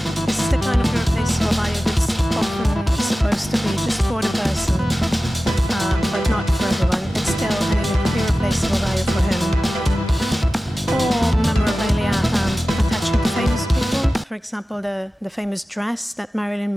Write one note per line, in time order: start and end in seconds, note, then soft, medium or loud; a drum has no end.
0.00 0.80 G1 loud
0.05 0.10 E3 medium
0.05 snare soft
0.16 0.25 E3 medium
0.16 closed hi-hat medium
0.28 snare medium
0.38 0.60 E3 loud
0.38 snare soft
0.38 closed hi-hat medium
0.51 kick medium
0.61 0.83 G3 medium
0.61 closed hi-hat medium
0.74 kick loud
0.84 1.02 E1 medium
0.84 0.92 D3 loud
0.84 snare loud
0.84 closed hi-hat medium
0.95 1.00 E3 medium
0.95 snare soft
1.06 3.32 E1 loud
1.06 1.15 E3 medium
1.06 kick loud
1.06 closed hi-hat medium
1.18 1.29 B3 medium
1.29 snare soft
1.29 closed hi-hat medium
1.40 1.45 E4 loud
1.40 snare soft
1.51 snare loud
1.51 closed hi-hat medium
1.63 snare soft
1.74 closed hi-hat medium
1.85 1.91 E3 medium
1.85 snare medium
1.97 2.05 E3 medium
1.97 kick loud
1.97 closed hi-hat medium
2.08 snare medium
2.19 2.41 E3 loud
2.19 kick loud
2.19 closed hi-hat medium
2.31 snare soft
2.41 2.63 G3 medium
2.41 snare loud
2.41 closed hi-hat medium
2.65 2.73 D3 loud
2.65 kick medium
2.65 closed hi-hat medium
2.76 2.81 E3 medium
2.86 2.95 E3 medium
2.86 kick loud
2.86 open hi-hat medium
2.98 3.09 B3 medium
2.98 snare soft
3.10 snare medium
3.10 closed hi-hat medium
3.20 3.26 E4 loud
3.20 kick medium
3.32 4.41 G1 loud
3.32 snare loud
3.32 closed hi-hat medium
3.54 snare loud
3.54 closed hi-hat medium
3.66 3.71 E3 medium
3.66 snare soft
3.77 3.85 E3 medium
3.77 closed hi-hat medium
3.89 snare medium
3.99 4.10 G3 loud
3.99 kick loud
3.99 closed hi-hat medium
4.22 4.31 G3 medium
4.22 snare soft
4.22 closed hi-hat medium
4.34 snare soft
4.45 4.56 D2 medium
4.45 4.50 E3 medium
4.45 snare loud
4.45 closed hi-hat medium
4.56 4.65 E1 medium
4.56 4.65 E4 medium
4.56 snare soft
4.67 6.93 E1 loud
4.67 4.76 E3 medium
4.67 kick loud
4.67 closed hi-hat medium
4.79 4.90 B3 medium
4.90 snare soft
4.90 closed hi-hat medium
4.90 high conga medium
5.01 5.07 E4 loud
5.01 snare soft
5.01 low conga medium
5.12 snare loud
5.12 closed hi-hat medium
5.24 snare soft
5.24 low conga medium
5.35 closed hi-hat medium
5.46 5.52 E3 medium
5.46 5.58 G3 loud
5.46 5.58 E4 medium
5.46 5.58 B4 loud
5.46 snare medium
5.46 high conga medium
5.46 low conga medium
5.57 5.66 E3 medium
5.57 kick loud
5.57 closed hi-hat medium
5.69 snare medium
5.80 6.02 E3 loud
5.80 closed hi-hat medium
5.91 6.03 G3 medium
5.91 6.03 E4 medium
5.91 6.03 B4 medium
5.91 kick loud
6.03 6.24 G3 medium
6.03 snare loud
6.03 closed hi-hat medium
6.03 high conga medium
6.14 6.23 G3 medium
6.14 6.23 E4 medium
6.14 6.23 B4 medium
6.25 6.34 D3 loud
6.25 6.37 G3 medium
6.25 6.37 E4 medium
6.25 6.37 B4 loud
6.25 kick medium
6.25 closed hi-hat medium
6.37 6.42 E3 medium
6.47 6.57 E3 medium
6.47 kick loud
6.47 open hi-hat medium
6.59 6.70 B3 medium
6.59 snare soft
6.70 snare medium
6.70 closed hi-hat medium
6.70 high conga medium
6.81 6.87 E4 loud
6.81 kick medium
6.81 low conga medium
6.92 8.02 G1 loud
6.92 snare loud
6.92 closed hi-hat medium
7.04 low conga medium
7.15 snare loud
7.15 closed hi-hat medium
7.27 7.32 E3 medium
7.27 7.38 G3 loud
7.27 7.38 E4 medium
7.27 7.38 B4 loud
7.27 snare soft
7.27 high conga medium
7.27 low conga medium
7.38 7.47 E3 medium
7.38 closed hi-hat medium
7.50 snare medium
7.60 7.82 E3 loud
7.60 snare soft
7.60 closed hi-hat medium
7.72 7.83 G3 medium
7.72 7.83 E4 medium
7.72 7.83 B4 loud
7.72 kick medium
7.83 8.05 G3 medium
7.83 closed hi-hat medium
7.83 high conga medium
7.94 8.03 G3 medium
7.94 8.03 E4 medium
7.94 8.03 B4 medium
7.94 kick medium
8.05 8.23 E1 loud
8.05 8.14 D3 loud
8.05 8.17 G3 loud
8.05 8.17 E4 medium
8.05 8.17 B4 loud
8.05 snare loud
8.05 closed hi-hat medium
8.17 8.22 E3 medium
8.17 snare soft
8.28 10.54 E1 loud
8.28 8.37 E3 medium
8.28 kick loud
8.28 closed hi-hat medium
8.40 8.51 B3 medium
8.51 snare soft
8.51 closed hi-hat medium
8.51 high conga medium
8.62 8.67 E4 loud
8.62 snare soft
8.62 low conga medium
8.73 snare loud
8.73 closed hi-hat medium
8.85 snare soft
8.85 low conga medium
8.97 closed hi-hat medium
9.07 9.13 E3 medium
9.07 9.19 G3 loud
9.07 9.19 E4 medium
9.07 9.19 B4 loud
9.07 snare medium
9.07 high conga medium
9.07 low conga medium
9.19 9.27 E3 medium
9.19 kick loud
9.19 closed hi-hat medium
9.31 snare medium
9.41 9.63 E3 loud
9.41 closed hi-hat medium
9.53 9.64 G3 medium
9.53 9.64 E4 medium
9.53 9.64 B4 medium
9.53 kick loud
9.64 9.85 G3 medium
9.64 snare loud
9.64 closed hi-hat medium
9.64 high conga medium
9.75 9.84 G3 medium
9.75 9.84 E4 medium
9.75 9.84 B4 medium
9.85 9.95 D3 loud
9.85 9.98 G3 medium
9.85 9.98 E4 medium
9.85 9.98 B4 loud
9.85 kick loud
9.85 closed hi-hat medium
9.97 10.03 E3 medium
10.09 10.17 E3 medium
10.09 kick loud
10.09 open hi-hat medium
10.20 10.31 B3 medium
10.20 snare soft
10.31 snare medium
10.31 closed hi-hat medium
10.31 high conga medium
10.42 10.48 E4 loud
10.42 kick medium
10.42 low conga medium
10.54 11.21 G1 loud
10.54 snare loud
10.54 closed hi-hat medium
10.66 low conga medium
10.77 closed hi-hat medium
10.87 10.93 E3 medium
10.87 10.99 G3 loud
10.87 10.99 E4 medium
10.87 10.99 B4 loud
10.87 closed hi-hat soft
10.87 high conga medium
10.87 low conga medium
10.99 11.07 E3 medium
10.99 closed hi-hat medium
11.10 snare soft
11.21 11.67 E2 medium
11.21 11.32 B3 medium
11.21 snare soft
11.21 closed hi-hat medium
11.33 11.43 A3 medium
11.33 kick medium
11.44 11.53 D3 medium
11.44 closed hi-hat medium
11.44 high conga medium
11.55 11.65 G3 medium
11.55 11.65 E4 medium
11.55 11.65 E5 medium
11.55 kick medium
11.66 11.84 A1 loud
11.66 11.78 G3 medium
11.66 11.75 D4 medium
11.66 11.78 E4 medium
11.66 11.78 D5 medium
11.66 snare loud
11.66 closed hi-hat medium
11.78 11.88 A3 medium
11.78 snare soft
11.89 14.15 E1 loud
11.89 11.98 E3 medium
11.89 kick loud
11.89 closed hi-hat medium
12.01 12.11 B3 medium
12.12 snare soft
12.12 closed hi-hat medium
12.12 high conga medium
12.23 12.28 E4 loud
12.23 snare soft
12.23 low conga medium
12.34 snare loud
12.34 closed hi-hat medium
12.46 snare soft
12.46 low conga medium
12.57 closed hi-hat medium
12.68 12.73 E3 medium
12.68 12.80 G3 loud
12.68 12.79 E4 medium
12.68 12.79 B4 loud
12.68 snare medium
12.68 high conga medium
12.68 low conga medium
12.80 12.88 E3 medium
12.80 kick loud
12.80 closed hi-hat medium
12.91 snare medium
13.02 13.23 E3 loud
13.02 closed hi-hat medium
13.13 13.25 G3 medium
13.13 13.25 E4 medium
13.13 13.25 B4 loud
13.13 kick medium
13.25 13.46 G3 medium
13.25 snare loud
13.25 closed hi-hat medium
13.25 high conga medium
13.36 13.45 G3 medium
13.36 13.45 E4 medium
13.36 13.45 B4 medium
13.46 13.56 D3 loud
13.46 13.59 G3 loud
13.46 13.59 E4 medium
13.46 13.59 B4 loud
13.46 kick medium
13.46 closed hi-hat medium
13.58 13.64 E3 medium
13.70 13.78 E3 medium
13.70 kick loud
13.70 open hi-hat medium
13.81 13.92 B3 medium
13.81 snare soft
13.92 snare medium
13.92 closed hi-hat medium
13.92 high conga medium
14.03 14.09 E4 loud
14.03 kick medium
14.03 low conga medium
14.15 14.24 G1 loud
14.15 snare loud
14.15 closed hi-hat medium